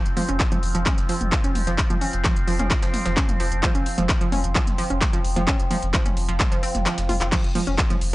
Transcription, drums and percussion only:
0.06 closed hi-hat medium
0.17 closed hi-hat medium
0.17 mid tom medium
0.17 open hi-hat loud
0.29 closed hi-hat medium
0.40 kick loud
0.40 snare loud
0.40 clap loud
0.40 closed hi-hat medium
0.52 closed hi-hat medium
0.52 mid tom medium
0.63 closed hi-hat medium
0.63 open hi-hat medium
0.75 closed hi-hat medium
0.86 kick loud
0.86 clap loud
0.86 closed hi-hat medium
0.86 mid tom medium
0.98 snare soft
0.98 closed hi-hat medium
1.09 closed hi-hat medium
1.09 open hi-hat loud
1.21 closed hi-hat medium
1.21 mid tom medium
1.32 kick loud
1.32 snare loud
1.32 clap loud
1.32 closed hi-hat medium
1.44 closed hi-hat medium
1.55 closed hi-hat medium
1.55 mid tom medium
1.55 open hi-hat medium
1.67 closed hi-hat medium
1.67 closed hi-hat soft
1.78 kick loud
1.78 clap loud
1.78 closed hi-hat medium
1.90 closed hi-hat medium
1.90 mid tom medium
2.01 closed hi-hat medium
2.01 open hi-hat loud
2.13 snare soft
2.13 closed hi-hat medium
2.24 kick loud
2.24 snare loud
2.24 clap loud
2.24 closed hi-hat medium
2.24 mid tom medium
2.36 closed hi-hat medium
2.48 closed hi-hat medium
2.48 open hi-hat medium
2.59 snare medium
2.59 closed hi-hat medium
2.59 mid tom medium
2.71 kick loud
2.71 snare loud
2.71 clap loud
2.71 closed hi-hat medium
2.82 snare loud
2.82 closed hi-hat medium
2.94 snare loud
2.94 closed hi-hat medium
2.94 mid tom medium
2.94 open hi-hat loud
3.06 snare loud
3.06 closed hi-hat medium
3.17 kick loud
3.17 snare loud
3.17 clap loud
3.17 closed hi-hat medium
3.29 closed hi-hat medium
3.29 mid tom medium
3.40 snare medium
3.40 closed hi-hat medium
3.40 open hi-hat medium
3.52 closed hi-hat medium
3.63 kick loud
3.63 clap loud
3.63 closed hi-hat medium
3.63 mid tom medium
3.75 closed hi-hat medium
3.86 closed hi-hat medium
3.86 open hi-hat loud
3.98 closed hi-hat medium
3.98 mid tom medium
4.09 kick loud
4.09 snare loud
4.09 clap loud
4.09 closed hi-hat medium
4.21 closed hi-hat medium
4.32 closed hi-hat medium
4.32 mid tom medium
4.32 open hi-hat medium
4.44 closed hi-hat medium
4.55 kick loud
4.55 clap loud
4.55 closed hi-hat medium
4.67 snare soft
4.67 closed hi-hat medium
4.67 mid tom medium
4.78 closed hi-hat medium
4.78 open hi-hat loud
4.90 closed hi-hat medium
5.01 kick loud
5.01 snare loud
5.01 clap loud
5.01 closed hi-hat medium
5.01 mid tom medium
5.13 closed hi-hat medium
5.24 closed hi-hat medium
5.24 open hi-hat medium
5.36 closed hi-hat soft
5.36 closed hi-hat medium
5.36 mid tom medium
5.48 kick loud
5.48 clap loud
5.48 closed hi-hat medium
5.59 closed hi-hat medium
5.71 closed hi-hat medium
5.71 mid tom medium
5.71 open hi-hat loud
5.82 snare soft
5.82 closed hi-hat medium
5.94 kick loud
5.94 snare loud
5.94 clap loud
5.94 closed hi-hat medium
6.06 closed hi-hat medium
6.06 mid tom medium
6.17 closed hi-hat medium
6.17 open hi-hat medium
6.29 snare medium
6.29 closed hi-hat medium
6.40 kick loud
6.40 clap loud
6.40 closed hi-hat medium
6.40 mid tom medium
6.52 snare soft
6.52 closed hi-hat medium
6.63 closed hi-hat medium
6.63 open hi-hat loud
6.75 snare soft
6.75 closed hi-hat medium
6.75 mid tom medium
6.86 snare loud
6.86 clap loud
6.86 closed hi-hat medium
6.98 snare loud
6.98 closed hi-hat medium
7.09 snare soft
7.09 closed hi-hat medium
7.09 mid tom medium
7.09 open hi-hat medium
7.21 clap medium
7.21 closed hi-hat medium
7.32 kick loud
7.32 clap loud
7.32 closed hi-hat medium
7.32 closed hi-hat loud
7.32 crash loud
7.44 closed hi-hat soft
7.55 closed hi-hat medium
7.55 mid tom medium
7.55 open hi-hat loud
7.67 closed hi-hat medium
7.78 kick loud
7.78 snare loud
7.78 clap loud
7.78 closed hi-hat medium
7.90 closed hi-hat medium
7.90 mid tom medium
8.01 closed hi-hat medium
8.01 open hi-hat loud

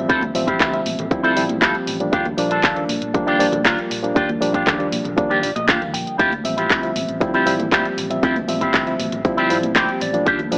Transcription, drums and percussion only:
0.10 kick loud
0.10 closed hi-hat medium
0.21 closed hi-hat soft
0.21 high conga loud
0.35 open hi-hat loud
0.48 kick medium
0.48 closed hi-hat medium
0.60 kick loud
0.60 clap loud
0.60 closed hi-hat soft
0.60 low conga loud
0.73 closed hi-hat soft
0.86 open hi-hat medium
0.86 high conga medium
0.99 closed hi-hat soft
0.99 low conga medium
1.11 kick loud
1.11 closed hi-hat soft
1.24 closed hi-hat soft
1.37 open hi-hat loud
1.49 closed hi-hat medium
1.49 high conga loud
1.62 kick loud
1.62 clap loud
1.62 closed hi-hat medium
1.75 closed hi-hat soft
1.87 open hi-hat medium
2.00 closed hi-hat medium
2.13 kick loud
2.13 closed hi-hat soft
2.25 closed hi-hat soft
2.25 high conga loud
2.38 open hi-hat loud
2.51 closed hi-hat medium
2.64 kick loud
2.64 clap loud
2.64 closed hi-hat soft
2.76 closed hi-hat soft
2.89 open hi-hat medium
2.89 high conga medium
3.02 closed hi-hat soft
3.14 kick loud
3.14 closed hi-hat soft
3.28 closed hi-hat soft
3.40 open hi-hat loud
3.52 closed hi-hat soft
3.52 high conga medium
3.52 low conga medium
3.65 kick loud
3.65 clap loud
3.65 closed hi-hat soft
3.79 closed hi-hat soft
3.91 open hi-hat medium
4.04 closed hi-hat soft
4.16 kick loud
4.16 closed hi-hat soft
4.29 closed hi-hat soft
4.29 high conga medium
4.42 open hi-hat loud
4.54 kick medium
4.54 closed hi-hat soft
4.66 kick loud
4.66 clap loud
4.66 closed hi-hat soft
4.66 low conga medium
4.80 closed hi-hat soft
4.92 open hi-hat loud
4.92 high conga medium
5.05 closed hi-hat soft
5.05 low conga medium
5.18 kick loud
5.18 closed hi-hat soft
5.31 closed hi-hat soft
5.43 open hi-hat loud
5.56 closed hi-hat soft
5.56 high conga loud
5.69 kick loud
5.69 clap loud
5.69 closed hi-hat medium
5.82 closed hi-hat soft
5.94 open hi-hat medium
6.07 closed hi-hat soft
6.19 kick loud
6.19 closed hi-hat soft
6.19 shaker soft
6.31 closed hi-hat soft
6.31 high conga medium
6.31 shaker soft
6.45 open hi-hat loud
6.45 shaker medium
6.58 closed hi-hat soft
6.58 shaker soft
6.70 kick loud
6.70 clap loud
6.70 closed hi-hat soft
6.70 shaker soft
6.83 closed hi-hat soft
6.83 shaker soft
6.96 open hi-hat medium
6.96 high conga medium
6.96 shaker medium
7.08 closed hi-hat soft
7.08 shaker soft
7.21 kick loud
7.21 closed hi-hat soft
7.21 shaker soft
7.34 closed hi-hat soft
7.34 shaker soft
7.46 open hi-hat loud
7.46 shaker medium
7.59 closed hi-hat soft
7.59 high conga loud
7.59 low conga medium
7.59 shaker soft
7.72 kick loud
7.72 clap loud
7.72 closed hi-hat medium
7.72 shaker soft
7.85 closed hi-hat soft
7.98 open hi-hat medium
7.98 shaker medium
8.10 closed hi-hat soft
8.10 shaker soft
8.23 kick loud
8.23 closed hi-hat medium
8.23 shaker medium
8.36 closed hi-hat soft
8.36 high conga medium
8.36 shaker soft
8.49 open hi-hat medium
8.49 shaker medium
8.61 kick medium
8.61 closed hi-hat medium
8.61 shaker soft
8.73 kick loud
8.73 clap loud
8.73 closed hi-hat soft
8.73 low conga medium
8.73 shaker soft
8.87 closed hi-hat soft
8.87 shaker soft
9.00 open hi-hat medium
9.00 high conga medium
9.00 shaker medium
9.12 closed hi-hat soft
9.12 low conga medium
9.12 shaker soft
9.25 kick loud
9.25 closed hi-hat soft
9.25 shaker soft
9.38 closed hi-hat soft
9.38 shaker soft
9.50 open hi-hat medium
9.50 shaker medium
9.63 closed hi-hat soft
9.63 high conga medium
9.63 shaker soft
9.76 kick loud
9.76 clap loud
9.76 closed hi-hat medium
9.76 shaker medium
9.89 closed hi-hat soft
10.01 open hi-hat medium
10.01 shaker medium
10.14 closed hi-hat medium
10.14 shaker soft
10.26 kick loud
10.26 closed hi-hat medium
10.26 shaker soft
10.39 closed hi-hat soft
10.39 high conga medium
10.39 shaker soft
10.52 open hi-hat loud
10.52 shaker loud

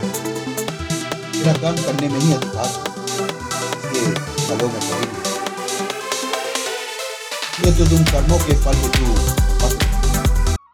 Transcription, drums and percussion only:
0.14 cabasa medium
0.25 cabasa medium
0.35 cabasa soft
0.58 cabasa medium
0.68 kick loud
0.68 closed hi-hat medium
0.79 closed hi-hat soft
0.90 open hi-hat loud
1.01 closed hi-hat medium
1.12 kick loud
1.12 closed hi-hat soft
1.23 closed hi-hat soft
1.33 open hi-hat loud
1.44 closed hi-hat soft
1.55 kick loud
1.55 closed hi-hat soft
1.66 closed hi-hat soft
1.77 open hi-hat loud
1.88 closed hi-hat soft
1.99 kick loud
1.99 closed hi-hat soft
2.10 closed hi-hat soft
2.20 open hi-hat loud
2.31 closed hi-hat medium
2.42 kick loud
2.42 closed hi-hat soft
2.53 closed hi-hat soft
2.64 open hi-hat loud
2.75 closed hi-hat medium
2.86 kick loud
2.86 closed hi-hat soft
2.97 closed hi-hat soft
3.07 open hi-hat loud
3.18 closed hi-hat medium
3.29 kick loud
3.29 closed hi-hat medium
3.40 closed hi-hat soft
3.51 open hi-hat loud
3.62 open hi-hat medium
3.73 kick loud
3.73 closed hi-hat soft
3.83 closed hi-hat soft
3.94 open hi-hat loud
4.05 closed hi-hat medium
4.16 kick loud
4.16 closed hi-hat soft
4.27 closed hi-hat soft
4.38 open hi-hat loud
4.49 closed hi-hat medium
4.60 kick loud
4.60 closed hi-hat soft
4.70 closed hi-hat soft
4.81 open hi-hat loud
4.92 closed hi-hat medium
5.03 kick loud
5.03 closed hi-hat medium
5.14 closed hi-hat soft
5.25 open hi-hat loud
5.36 closed hi-hat soft
5.46 kick loud
5.46 closed hi-hat soft
5.57 closed hi-hat soft
5.68 open hi-hat loud
5.79 closed hi-hat medium
5.90 kick loud
5.90 closed hi-hat soft
6.01 closed hi-hat soft
6.12 kick loud
6.12 open hi-hat loud
6.23 closed hi-hat medium
6.33 kick loud
6.33 closed hi-hat soft
6.44 closed hi-hat soft
6.55 kick loud
6.55 open hi-hat loud
6.66 closed hi-hat medium
7.31 snare medium
7.42 snare medium
7.53 snare medium
7.64 kick loud
7.64 closed hi-hat medium
7.64 crash loud
7.64 cabasa medium
7.75 closed hi-hat soft
7.75 cabasa soft
7.86 open hi-hat loud
7.96 closed hi-hat medium
7.96 cabasa medium
8.07 kick loud
8.07 clap loud
8.07 closed hi-hat medium
8.07 cabasa medium
8.18 closed hi-hat soft
8.18 cabasa soft
8.29 open hi-hat medium
8.40 closed hi-hat medium
8.40 cabasa medium
8.50 kick loud
8.50 closed hi-hat medium
8.50 cabasa medium
8.61 closed hi-hat soft
8.61 cabasa soft
8.73 open hi-hat loud
8.83 closed hi-hat medium
8.83 cabasa medium
8.94 kick loud
8.94 clap loud
8.94 closed hi-hat medium
8.94 cabasa medium
9.05 closed hi-hat soft
9.05 cabasa soft
9.16 open hi-hat medium
9.27 closed hi-hat medium
9.27 cabasa medium
9.37 kick loud
9.37 closed hi-hat medium
9.37 cabasa medium
9.49 closed hi-hat soft
9.49 cabasa soft
9.60 open hi-hat loud
9.70 closed hi-hat medium
9.70 cabasa medium
9.81 kick loud
9.81 clap loud
9.81 closed hi-hat medium
9.81 cabasa medium
9.92 closed hi-hat soft
9.92 cabasa soft
10.03 open hi-hat medium
10.14 closed hi-hat medium
10.14 cabasa medium
10.25 kick loud
10.25 closed hi-hat medium
10.25 cabasa medium
10.35 closed hi-hat soft
10.35 cabasa soft
10.47 open hi-hat loud

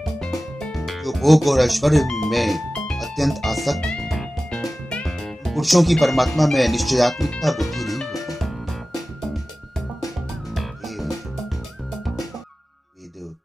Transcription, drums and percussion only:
0.06 kick loud
0.06 closed hi-hat medium
0.06 high conga medium
0.21 snare soft
0.33 snare loud
0.33 closed hi-hat medium
0.33 muted conga soft
0.48 muted conga soft
0.48 high conga medium
0.48 low conga medium
0.60 closed hi-hat medium
0.75 kick medium
0.75 snare soft
0.88 closed hi-hat medium
1.02 muted conga soft
1.15 kick medium
1.15 closed hi-hat medium
1.15 high conga medium
1.30 high conga medium
1.41 snare loud
1.41 closed hi-hat medium
1.41 high conga medium
1.55 kick medium
1.55 muted conga soft
1.68 closed hi-hat medium
1.68 low conga medium
1.83 snare soft
1.95 kick loud
1.95 closed hi-hat medium
1.95 muted conga soft
1.95 low conga medium
2.11 muted conga soft
2.23 closed hi-hat medium
2.23 high conga medium
2.37 snare soft
2.48 snare loud
2.48 closed hi-hat medium
2.48 muted conga soft
2.64 muted conga soft
2.64 high conga medium
2.64 low conga medium
2.76 closed hi-hat medium
2.90 kick medium
2.90 snare soft
3.03 closed hi-hat medium
3.03 muted conga soft
3.18 muted conga soft
3.30 closed hi-hat medium
3.30 high conga medium
3.44 kick loud
3.44 high conga medium
3.57 snare loud
3.57 closed hi-hat medium
3.57 muted conga soft
3.57 high conga medium
3.71 snare soft
3.71 muted conga soft
3.83 kick medium
3.83 snare soft
3.83 closed hi-hat medium
3.83 low conga medium
3.98 snare soft
4.11 kick loud
4.11 closed hi-hat medium
4.11 muted conga soft
4.11 low conga medium
4.37 kick medium
4.37 closed hi-hat medium
4.37 high conga medium
4.52 snare soft
4.64 snare loud
4.64 closed hi-hat loud
4.79 high conga medium
4.79 low conga medium
4.91 closed hi-hat medium
5.05 kick medium
5.05 snare soft
5.18 closed hi-hat medium
5.18 muted conga soft
5.33 muted conga soft
5.45 kick medium
5.45 closed hi-hat medium
5.45 high conga medium
5.61 high conga medium
5.72 snare loud
5.72 closed hi-hat medium
5.72 muted conga soft
5.72 high conga medium
5.86 kick medium
5.86 muted conga soft
5.98 closed hi-hat medium
5.98 low conga medium
6.13 snare soft
6.26 kick loud
6.26 snare loud
6.26 crash medium
6.67 kick loud
6.67 snare loud
6.80 kick loud
6.80 snare loud
7.21 kick loud
7.21 snare loud
7.60 kick loud
7.60 snare medium
7.60 crash medium
7.88 snare medium
8.14 snare loud
8.28 snare medium
8.41 kick loud
8.41 closed hi-hat medium
8.41 low conga medium
8.57 muted conga soft
8.67 kick medium
8.67 closed hi-hat medium
8.67 high conga medium
8.94 snare loud
8.94 closed hi-hat medium
9.09 muted conga soft
9.09 high conga medium
9.09 low conga medium
9.22 closed hi-hat medium
9.36 kick medium
9.36 snare soft
9.49 closed hi-hat loud
9.76 kick medium
9.76 closed hi-hat medium
9.76 high conga medium
9.91 high conga medium
10.02 snare loud
10.02 closed hi-hat medium
10.02 high conga medium
10.17 kick medium
10.29 closed hi-hat medium
10.29 low conga medium
10.44 snare soft
10.56 kick loud
10.56 closed hi-hat medium
10.56 muted conga soft
10.56 low conga medium
10.72 muted conga soft
10.84 closed hi-hat medium
10.84 high conga medium
10.98 snare soft
11.10 snare loud
11.10 closed hi-hat loud
11.25 muted conga soft
11.25 high conga medium
11.25 low conga medium
11.37 closed hi-hat medium
11.52 kick loud
11.52 snare soft
11.64 closed hi-hat medium
11.64 muted conga soft
11.79 muted conga soft
11.92 closed hi-hat medium
11.92 high conga medium
12.05 kick medium
12.05 high conga medium
12.18 snare loud
12.18 closed hi-hat medium
12.18 muted conga soft
12.18 high conga medium
12.33 snare soft
12.33 muted conga soft

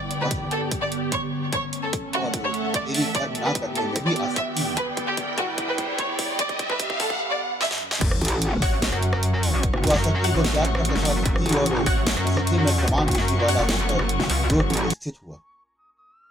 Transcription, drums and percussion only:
0.11 closed hi-hat medium
0.31 kick loud
0.31 closed hi-hat medium
0.51 closed hi-hat medium
0.71 kick medium
0.71 closed hi-hat medium
0.92 closed hi-hat medium
1.12 kick medium
1.12 closed hi-hat medium
1.53 kick loud
1.53 closed hi-hat medium
1.73 closed hi-hat medium
1.93 kick loud
1.93 closed hi-hat medium
2.13 closed hi-hat soft
2.34 kick loud
2.34 closed hi-hat medium
2.54 closed hi-hat soft
2.74 kick loud
2.74 closed hi-hat medium
2.94 open hi-hat medium
3.15 kick loud
3.15 closed hi-hat medium
3.35 closed hi-hat soft
3.55 kick loud
3.55 closed hi-hat medium
3.75 closed hi-hat soft
3.96 kick loud
3.96 closed hi-hat medium
4.16 closed hi-hat soft
4.36 kick loud
4.36 closed hi-hat medium
4.57 open hi-hat medium
4.77 kick loud
4.77 closed hi-hat medium
4.97 kick loud
4.97 closed hi-hat medium
5.17 kick loud
5.17 closed hi-hat medium
5.38 kick loud
5.38 closed hi-hat medium
5.58 kick loud
5.58 closed hi-hat medium
5.78 kick loud
5.78 closed hi-hat medium
5.99 kick loud
5.99 closed hi-hat medium
6.19 kick loud
6.19 open hi-hat loud
6.39 kick loud
6.39 closed hi-hat medium
6.49 kick medium
6.49 closed hi-hat soft
6.59 kick loud
6.59 closed hi-hat medium
6.69 kick medium
6.80 kick loud
6.80 closed hi-hat medium
6.90 kick loud
7.00 kick loud
7.00 open hi-hat medium
7.10 kick medium
7.61 snare medium
7.71 snare medium
7.91 snare medium
8.01 kick loud
8.01 closed hi-hat medium
8.01 crash loud
8.11 cross-stick medium
8.21 closed hi-hat soft
8.25 closed hi-hat medium
8.28 closed hi-hat medium
8.42 closed hi-hat medium
8.62 kick loud
8.62 open hi-hat medium
8.82 snare loud
8.82 closed hi-hat medium
8.92 cross-stick medium
8.92 closed hi-hat soft
9.03 closed hi-hat medium
9.13 cross-stick medium
9.23 closed hi-hat medium
9.43 open hi-hat loud
9.63 kick loud
9.63 closed hi-hat medium
9.74 cross-stick medium
9.84 kick loud
9.84 closed hi-hat medium
9.87 closed hi-hat medium
9.90 snare soft
9.90 closed hi-hat medium
10.04 closed hi-hat medium
10.24 open hi-hat medium
10.44 snare loud
10.44 closed hi-hat medium
10.55 closed hi-hat soft
10.65 closed hi-hat medium
10.75 cross-stick medium
10.85 closed hi-hat medium
10.95 snare soft
11.05 open hi-hat loud
11.26 kick loud
11.26 closed hi-hat medium
11.36 cross-stick medium
11.46 closed hi-hat medium
11.49 closed hi-hat medium
11.53 closed hi-hat medium
11.66 closed hi-hat medium
11.86 kick loud
11.86 open hi-hat medium
12.07 snare loud
12.07 closed hi-hat medium
12.17 cross-stick medium
12.17 closed hi-hat soft
12.27 closed hi-hat medium
12.37 cross-stick medium
12.47 closed hi-hat medium
12.67 open hi-hat medium
12.88 kick loud
12.88 closed hi-hat medium
12.98 cross-stick medium
13.08 kick loud
13.08 closed hi-hat medium
13.11 closed hi-hat medium
13.15 snare soft
13.15 closed hi-hat medium
13.28 closed hi-hat medium
13.48 open hi-hat medium
13.69 snare loud
13.69 closed hi-hat medium
13.79 closed hi-hat soft
13.89 closed hi-hat medium
13.99 cross-stick medium
14.09 closed hi-hat medium
14.20 snare soft
14.30 open hi-hat medium
14.50 kick loud
14.50 closed hi-hat medium
14.60 cross-stick medium
14.70 closed hi-hat soft
14.74 closed hi-hat medium
14.77 closed hi-hat medium
14.90 closed hi-hat medium

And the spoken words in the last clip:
मत रो, और तेरी कर्म ना करने में भी आसक्ति ना हो। धनंजय, तू आसक्ति को त्याग कर तथा सिद्धि और असिद्धि में समान बुद्धि वाला होकर योग में स्थित हुआ।